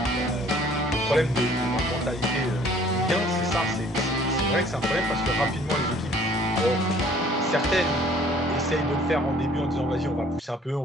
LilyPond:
<<
  \new Staff \with { instrumentName = "Overdriven electric guitar" } { \clef bass \time 4/4 \key e \mixolydian \tempo 4 = 138 b,8 b,8 d4 a8 b,8 b,4 | e8 b,8 b,8 b,8 fis4 f4 | a,8 a,8 c4 g8 a,8 a,4 | a,8 e,8 e,8 e,8 a,4 fis4 |
<e b d' gis'>8 r4 <e b d' gis'>2~ <e b d' gis'>8~ | <e b d' gis'>1 | }
  \new Staff \with { instrumentName = "Picked electric bass" } { \clef bass \time 4/4 \key e \mixolydian b,,8 b,,8 d,4 a,8 b,,8 b,,4 | e,8 b,,8 b,,8 b,,8 fis,4 f,4 | a,,8 a,,8 c,4 g,8 a,,8 a,,4 | a,,8 e,,8 e,,8 e,,8 a,,4 fis,4 |
e,,8 r4 e,,2~ e,,8~ | e,,1 | }
  \new DrumStaff \with { instrumentName = "Drums" } \drummode { \time 4/4 <hho bd>8 hho8 <hho sn>8 hho8 <hho bd>8 hho8 <hho sn>8 hho8 | <hho bd>8 hho8 <hho sn>8 hho8 <hho bd>8 hho8 <hho sn>8 hho8 | <hho bd>8 hho8 <hho sn>8 hho16 sn16 <hho bd>8 hho8 <hho sn>8 hho8 | <hho bd>8 hho8 <hho sn>8 hho8 <hho bd>8 hho8 <hho sn>8 sn16 sn16 |
<bd sn>4 r8 <cymc bd>8 r4 r4 | r4 r4 r4 r4 | }
>>